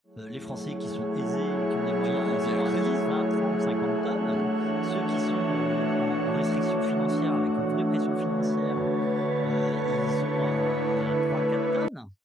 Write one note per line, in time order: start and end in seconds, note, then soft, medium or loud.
0.03 3.96 F#3 medium
0.03 3.96 A3 medium
0.03 11.88 A3 medium
0.03 3.96 E4 medium
0.03 3.96 G#4 medium
0.03 3.96 C#5 medium
0.03 7.93 E5 medium
0.03 7.93 F#5 medium
4.00 7.93 E3 medium
4.00 7.93 D4 medium
4.00 11.88 D4 medium
4.00 9.91 F#4 medium
4.00 7.93 C#5 medium
7.96 11.88 D3 medium
7.96 11.88 B4 medium
7.96 11.88 C#5 medium
7.96 11.88 A5 medium
9.95 11.88 E4 medium